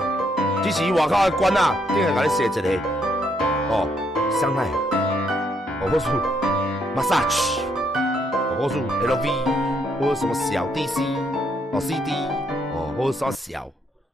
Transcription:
0.00 G3 C4 G4 D5 D6
0.19 C5 C6
0.37 G2 B4 B5
0.57 E5 E6
0.75 G3 B3 G4 D5 D6
1.12 D2
1.32 C5 C6
1.50 G3 B3 G4 B4 B5
1.71 G4 G5
1.89 G2 B4 B5
2.08 A4 A5
2.25 G3 B3 G4 B4 B5
2.65 D2
2.84 C5 C6
3.02 G3 B3 G4 D5 D6
3.22 E5 E6
3.39 D2 C5 A5 C6
3.78 A3 D4 F#4
3.97 A4 A5
4.15 A2 C5 C6
4.34 B4 B5
4.54 A3 D4 F#4
4.73 C5 C6
4.91 G2 E5 E6
5.10 D5 D6
5.28 B3 D4 G4 F#5 F#6
5.67 D2
5.87 E5 E6
6.05 B3 D4 G4 D5 D6
6.24 C5 C6
6.42 G2 D5 B5 D6
6.81 B3 F4 G4
7.00 B4 B5
7.18 D2 D5 D6
7.37 C5 C6
7.57 B3 F4 G4
7.76 D5 D6
7.95 C3 F#5 F#6
8.14 E5 E6
8.32 G3 E4 G4 C5 C6
8.70 G2
8.89 D5 D6
9.07 G3 E4 G4 E5 E6
9.27 C5 C6
9.46 C#3 A#4 G5 A#5
9.84 G3 C#4 E4
10.02 G4 G5
10.21 C#3 A#4 A#5
10.40 A4 A5
10.58 G3 C#4 E4
10.77 A#4 A#5
10.96 C#3 C#5 C#6
11.15 A#4 A#5
11.34 G3 C#4 E4 A4 A5
11.73 C#3
11.92 G4 G5
12.10 G3 C#4 E4 F#4 F#5
12.30 G4 G5
12.48 D3 D4 B4 D5
12.88 G3 B3 D4
13.26 G2

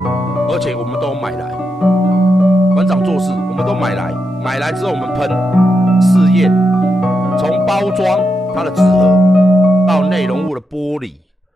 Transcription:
Already playing: C#4 C#5 B5
0.04 B2 C#6
0.27 D4
0.36 D5
0.64 C#6
0.93 D5
1.22 F#4
1.53 C#6
1.59 D4
1.81 F#3 D5
2.04 D4
2.11 C#6
2.40 D5
2.71 C#6
3.00 F#4
3.30 C#6
3.37 D4
3.58 B2 D6
3.79 D4
3.87 E5
4.16 D6
4.44 E5
4.72 F#4
5.01 D6
5.08 D4
5.30 B2 E5
5.53 F#3
5.58 D6
5.87 E5
6.15 D6
6.43 F#4
6.73 D6
6.82 D4
7.02 B2 C#6
7.24 C#4
7.31 D#5
7.60 C#6
7.89 D#5
8.18 A4
8.49 C#6
8.54 C#4
8.77 F#3 D#5
9.00 C#4
9.06 C#6
9.34 D#5
9.64 C#6
9.94 A4
10.23 C#6
10.32 C#4

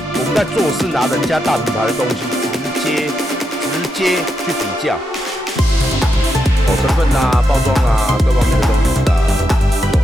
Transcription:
Already playing: D3 D4 F4 D5 E5, riser
0.15 D2, snare, open hi-hat
0.26 D2 D4 B4, closed hi-hat
0.37 F4 D5, kick, snare, closed hi-hat
0.48 closed hi-hat
0.59 D2, snare, open hi-hat
0.70 C2, closed hi-hat
0.80 F4 D5, kick, snare, closed hi-hat
0.91 D2, closed hi-hat
1.02 snare, open hi-hat
1.13 D2 D4 B4, closed hi-hat
1.24 F4 D5, kick, snare, closed hi-hat
1.35 closed hi-hat
1.46 D2, kick, snare, open hi-hat
1.56 D2, closed hi-hat
1.67 F4 D5, kick, snare, closed hi-hat
1.89 D2, snare, open hi-hat
2.00 D2 D4 B4, closed hi-hat
2.11 F3 C4 F4 G4 A4 D5, kick, snare, closed hi-hat
2.22 snare, closed hi-hat
2.33 F1, snare, open hi-hat
2.43 C2, snare, closed hi-hat
2.54 F4 D5, kick, snare, closed hi-hat
2.65 F1, snare, closed hi-hat
2.76 snare, open hi-hat
2.87 F1, snare, closed hi-hat
2.98 F4 D5, kick, snare, closed hi-hat
3.09 snare, closed hi-hat
3.19 F1, snare, open hi-hat
3.30 F1, snare, closed hi-hat
3.41 F4 D5, kick, snare, closed hi-hat
3.52 snare
3.63 F1, snare, open hi-hat
3.74 F1, snare, closed hi-hat
3.85 F4 D5, kick, snare, closed hi-hat
3.96 snare, closed hi-hat
4.07 F1 F4 D5, snare, open hi-hat
4.17 C2, snare, closed hi-hat
4.28 F4 D5, kick, snare, closed hi-hat
4.39 F1, snare, closed hi-hat
4.50 F4 D5, snare, open hi-hat
4.61 F1, snare, closed hi-hat
5.15 snare
5.26 snare
5.48 snare
5.59 C3 C4 D4 E4 C5 E5 C6, kick, closed hi-hat, crash, downlifter
5.70 closed hi-hat
5.80 C2, open hi-hat
5.91 G1, closed hi-hat
6.02 E4 C5 C6, kick, clap, closed hi-hat
6.13 C2, closed hi-hat
6.24 open hi-hat
6.35 C2 C4 A4 A5, closed hi-hat
6.46 kick, closed hi-hat
6.57 closed hi-hat
6.67 C2, open hi-hat
6.78 C2, closed hi-hat
6.89 kick, clap, closed hi-hat
7.00 closed hi-hat
7.11 C2, open hi-hat
7.22 C2, closed hi-hat
7.33 C5 E5 E6, kick, closed hi-hat
7.44 closed hi-hat
7.54 C2, open hi-hat
7.65 G1, closed hi-hat
7.76 C5 E5 E6, kick, clap, closed hi-hat
7.87 C2, closed hi-hat
7.98 open hi-hat
8.09 C2 E4 C5 C6, closed hi-hat
8.20 kick, closed hi-hat
8.31 closed hi-hat
8.41 C2, kick, open hi-hat
8.52 C2, closed hi-hat
8.63 kick, clap, closed hi-hat
8.74 closed hi-hat
8.85 C2, open hi-hat
8.96 C2, closed hi-hat
9.06 G3 G4 B4 E5 E6, kick, closed hi-hat
9.18 closed hi-hat
9.28 G1, open hi-hat
9.39 E1, closed hi-hat
9.50 G4 E5 E6, kick, clap, closed hi-hat
9.61 G1, closed hi-hat
9.72 open hi-hat
9.83 G1 G4 B4 B5, closed hi-hat
9.94 kick, closed hi-hat

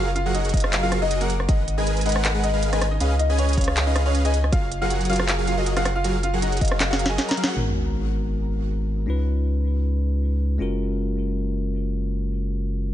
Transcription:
Already playing: F#1 F4 F5
0.15 F4 F5, closed hi-hat
0.26 F#3 F#4 G#4 A#4 F#5
0.34 D#4 D#5, closed hi-hat
0.45 closed hi-hat
0.49 closed hi-hat
0.54 F#3 D#4 F#4 A#4 D#5 F5, kick, closed hi-hat
0.57 closed hi-hat
0.60 cross-stick, closed hi-hat
0.73 clap, closed hi-hat
0.83 F#3 F4 F#4 G#4 A#4 F5
0.92 cross-stick, closed hi-hat
1.02 F#3 D#4 F#4 G#4 A#4 D#5
1.11 closed hi-hat
1.20 F#3 A#3 F#4 G#4 A#4 F#5, closed hi-hat
1.30 closed hi-hat
1.40 cross-stick
1.49 G#1 G#3 D#4 G#4 A#4 B4 D#5 F#5, kick, closed hi-hat
1.68 closed hi-hat
1.77 G#3 D#4 G#4 A#4 B4 D#5 G#5
1.87 closed hi-hat
1.97 closed hi-hat
2.01 closed hi-hat
2.06 G#3 D#4 G#4 A#4 B4 D#5 F#5, closed hi-hat
2.09 closed hi-hat
2.12 cross-stick, closed hi-hat
2.25 clap, closed hi-hat
2.35 G#3 G#4 A#4 B4 F#5
2.43 D#4 D#5, closed hi-hat
2.54 G#3 G#4 A#4 B4 F5
2.63 closed hi-hat
2.72 G#3 D#4 G#4 A#4 B4 D#5 G#5, cross-stick, closed hi-hat
2.82 cross-stick, closed hi-hat
2.91 D#4 D#5
3.00 C#2 C#4 G#4 B4 D#5 F5, closed hi-hat
3.19 D#4 D#5, closed hi-hat
3.30 C#4 G#4 B4 D#5 G#5
3.38 C#4 C#5, closed hi-hat
3.49 closed hi-hat
3.53 closed hi-hat
3.57 C#4 G#4 B4 C#5 D#5 F5, kick, closed hi-hat
3.61 closed hi-hat
3.64 cross-stick, closed hi-hat
3.77 clap, closed hi-hat
3.86 C#4 D#4 G#4 B4 D#5 F5
3.96 cross-stick, closed hi-hat
4.06 C#4 G#4 B4 C#5 D#5 F5
4.15 closed hi-hat
4.25 C#4 D#4 G#4 B4 D#5 G#5, closed hi-hat
4.34 closed hi-hat
4.44 cross-stick
4.52 F#1 F#3 F4 F#4 G#4 A#4 F5, kick, closed hi-hat
4.72 closed hi-hat
4.81 F#3 F4 F#4 G#4 A#4 F5 F#5
4.90 closed hi-hat
5.01 closed hi-hat
5.05 closed hi-hat
5.09 F#3 F4 F#4 G#4 A#4 F5, closed hi-hat
5.13 closed hi-hat
5.16 cross-stick, closed hi-hat
5.28 clap, closed hi-hat
5.38 F#3 F#4 G#4 A#4 F5
5.47 F4 F5, closed hi-hat
5.57 F#3 F#4 G#4 A#4 D#5
5.66 closed hi-hat
5.76 F#3 F4 F#4 G#4 A#4 F5 F#5, cross-stick, closed hi-hat
5.85 cross-stick, closed hi-hat
5.96 F4 F5
6.04 F#3 F#4 G#4 A#4 F5, closed hi-hat
6.23 F4 F5, closed hi-hat
6.33 F#3 F#4 G#4 A#4 F#5
6.42 D#4 D#5, closed hi-hat
6.52 closed hi-hat
6.57 closed hi-hat
6.61 F#3 D#4 F#4 G#4 A#4 D#5 F5, kick, closed hi-hat
6.65 closed hi-hat
6.68 cross-stick, closed hi-hat
6.80 snare, clap, closed hi-hat
6.90 F#3 F#4 G#4 A#4 F5 F#5, snare
6.99 closed hi-hat
7.06 F#3 F#4 G#4 A#4 D#5 G#5, snare
7.18 snare, closed hi-hat
7.29 A#4 A#5, snare, closed hi-hat
7.37 F#3 F#4 G#4 A#4 F5, closed hi-hat
7.44 F#3 F#4 G#4 A#4 F#5, snare
7.54 G#1 G#3 B3 D#4 F#4 A#4, sub drop
9.06 C#2 G#3 C#4 D#4 F4
9.10 B4
10.58 F#1 G#3 C#4 F4 F#4
10.62 A#4

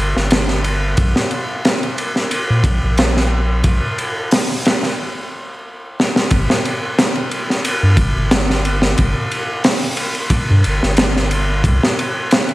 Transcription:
0.00 G1
0.16 G1, snare
0.31 snare, ride
0.48 snare
0.64 ride
0.97 A#1, kick, ride
1.16 snare
1.31 ride
1.65 snare, ride
1.83 ride
1.98 ride
2.16 snare
2.31 ride
2.50 A#2
2.64 A#1, kick, ride
2.84 A#1
2.97 snare, ride
3.17 snare
3.64 A#1, kick, ride
3.98 ride
4.31 snare, open hi-hat
4.65 snare, ride
4.83 snare
6.00 snare
6.16 snare
6.30 G1, kick, ride
6.50 snare
6.65 ride
6.99 snare, ride
7.15 ride
7.31 ride
7.50 snare
7.65 ride
7.83 G2
7.97 G1, kick, ride
8.16 G1
8.31 snare, ride
8.50 snare
8.65 ride
8.82 snare
8.97 G1, kick, ride
9.31 ride
9.64 snare, open hi-hat
9.97 ride
10.15 ride
10.30 kick, ride
10.50 G2
10.64 G1, ride
10.83 G1, snare
10.97 snare, ride
11.17 snare
11.31 ride
11.64 C2, kick, ride
11.83 snare
11.99 ride
12.31 snare, ride
12.49 ride

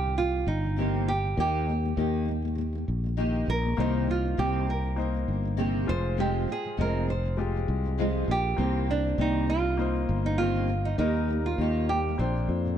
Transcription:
Already playing: C2 G4
0.04 C3 D#3
0.17 C3 D#3 F4
0.34 C3 D#3
0.47 G1 D#4
0.64 C3 D#3
0.77 C3 D#3 A#3 C4 G4
1.08 C3 D#3 G4
1.24 C3 D#3
1.37 D#2 D#3 A#3 D#4 G4
1.67 D#3 A#3
1.83 D#3 A#3
1.97 D#2 D#3 A#3 D#4 G4
2.25 D#3 A#3
2.42 D#3 A#3
2.55 D#3 A#3
2.73 D#3 A#3
2.88 A#1
3.04 D#3 A#3
3.17 D#3 A#3 D#4 G4
3.47 A#1 D#3 A#4
3.63 D#3 A#3
3.76 C2 C3 D#3 A#3 C4 D#4 G4 C5
4.07 C3 D#3 F4
4.23 C3 D#3
4.37 C2 C3 D#3 A#3 C4 G4
4.67 C3 D#3 A#4
4.83 C3 D#3
4.96 C3 D#3 A#3 D#4 C5
5.14 C3 D#3
5.28 G1
5.43 C3 D#3
5.57 C3 D#3 A#3 C4 G4
5.86 F1 F2 C3 F3 G#3 F4 C5
6.17 F2 C3 F3 G#3 C4 F4 G4
6.47 F2 C3 F3
6.52 G#4
6.63 F2 C3 F3
6.77 F1 F2 C3 F3 G#3 C4 F4 A#4
7.07 F2 C3 F3 C5
7.23 F2 C3 F3
7.37 F2 C3 F3 G#3 F4 G4
7.54 F2 C3 F3
7.68 C2
7.84 F2 C3 F3
7.98 F2 C3 F3 G#3 C4 F4
8.27 A#1 F2 C3 F3 G4
8.56 C2 C3 D#3 A#3 C4 G4 C5
8.87 C3 D#3 D4
9.04 C3 D#3
9.18 C2 C3 D#3 A#3 C4 D#4 G4
9.47 C3 D#3 F4
9.64 C3 D#3
9.77 C3 D#3 A#3 D#4 C5
9.94 C3 D#3
10.09 G1
10.24 C3 D#3 D#4
10.38 C3 D#3 A#3 C4 F4 G4
10.68 C3 D#3
10.85 C3 D#3 D#4
10.98 D#2 D#3 G3 A#3 D#4 G4 A#4
11.28 D#3 A#3
11.45 D#3 A#3 F4
11.58 D#2 D#3 A#3 D#4 G4
11.89 D#3 A#3 G4
12.06 D#3 A#3
12.18 A#1 A#2 D3 F3 A#3 C4 D4 C5
12.36 A#2 D3 F3
12.48 F2
12.65 A#2 D3 F3

